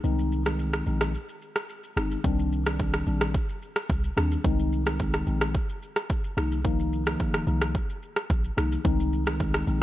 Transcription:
0.04 808-style bass C2, tine electric piano D#3 G#3 C4 D#4, shaker
0.19 shaker
0.32 shaker
0.45 tine electric piano D#3 G#3 C4 D#4, cross-stick, shaker
0.59 shaker
0.73 cross-stick, shaker
0.86 808-style bass A#1, tine electric piano D#3 G#3 C4 D#4, shaker
1.01 cross-stick, shaker
1.14 shaker
1.29 shaker
1.42 shaker
1.56 cross-stick, shaker
1.69 shaker
1.83 shaker
1.96 808-style bass G1, tine electric piano D#3 G#3 C4 D#4, cross-stick, shaker
2.11 shaker
2.24 808-style bass C2, tine electric piano D#3 G3 C4 D4, kick, shaker
2.39 shaker
2.52 shaker
2.66 tine electric piano D#3 G3 C4 D4, cross-stick, shaker
2.79 kick, shaker
2.93 cross-stick, shaker
3.06 808-style bass A#1, tine electric piano D#3 G3 C4 D4, shaker
3.21 cross-stick, shaker
3.34 kick, shaker
3.49 shaker
3.62 shaker
3.76 cross-stick, shaker
3.89 808-style bass C2, kick, shaker
4.04 shaker
4.16 808-style bass D#2, tine electric piano D#3 G3 C4 D4, cross-stick, shaker
4.32 shaker
4.44 808-style bass C2, tine electric piano D#3 G#3 C4 D#4, kick, shaker
4.59 shaker
4.73 shaker
4.86 tine electric piano D#3 G#3 C4 D#4, cross-stick, shaker
4.99 kick, shaker
5.13 cross-stick, shaker
5.27 808-style bass A#1, tine electric piano D#3 G#3 C4 D#4, shaker
5.41 cross-stick, shaker
5.55 kick, shaker
5.69 shaker
5.82 shaker
5.96 cross-stick, shaker
6.10 kick, shaker
6.24 shaker
6.37 808-style bass C2, tine electric piano D#3 F3 A#3 D#4, cross-stick, shaker
6.52 shaker
6.64 tine electric piano D#3 F3 A#3 D#4, kick, shaker
6.79 shaker
6.93 shaker
7.06 tine electric piano D#3 F3 A#3 D#4, cross-stick, shaker
7.20 kick, shaker
7.34 cross-stick, shaker
7.47 808-style bass C2, tine electric piano D#3 F3 A#3 D#4, shaker
7.62 cross-stick, shaker
7.75 kick, shaker
7.89 shaker
8.03 shaker
8.16 cross-stick, shaker
8.30 808-style bass A#1, kick, shaker
8.44 shaker
8.57 808-style bass C2, tine electric piano D#3 F3 A#3 D#4, cross-stick, shaker
8.72 shaker
8.84 808-style bass C2, tine electric piano D#3 G#3 C4 D#4, kick, shaker
9.00 shaker
9.13 shaker
9.26 tine electric piano D#3 G#3 C4 D#4, cross-stick, shaker
9.40 kick, shaker
9.54 cross-stick, shaker
9.67 808-style bass A#1, tine electric piano D#3 G#3 C4 D#4, shaker

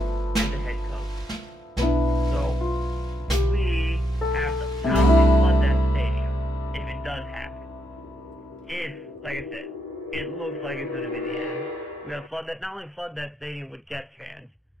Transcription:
Already playing: upright bass G1, grand piano F3 A3 B3 D4 E4 A4
0.35 brush sweep, snare, hi-hat pedal
1.29 muted upright bass stroke, snare
1.77 upright bass B1, grand piano B3, brush sweep, snare
1.81 grand piano D4 E4
2.61 grand piano F4
3.28 upright bass B1, grand piano G4, brush sweep, snare, hi-hat pedal
4.21 grand piano A4
4.84 grand piano C3
4.91 upright bass C2, grand piano G3
4.95 grand piano A3, kick, ride
5.04 grand piano D4
5.09 grand piano E4
6.09 cymbal swell

